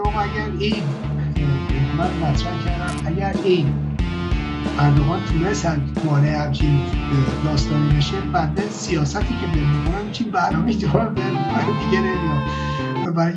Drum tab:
CC |----------------|----------------|----------------|------------x---|
HH |o---o---o---o---|o---o---o---o---|o---o---o---o---|o---o---o-------|
SD |----oo------o---|----o-------o---|----o------oo---|----o------o----|
BD |o-------o-o---o-|o-------o-o---o-|o-------o-o---o-|o-------o-o-o---|

CC |----------------|
HH |----------------|
SD |----------------|
BD |----------------|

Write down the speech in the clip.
آقا اگر این من مطرح کردم اگر این اردوغان تونست هم مانع همچین داستانی بشه بنده سیاستی که بل می‌کنم هیچی برنامه جا بل می‌کنم دیگه نمیاد. برای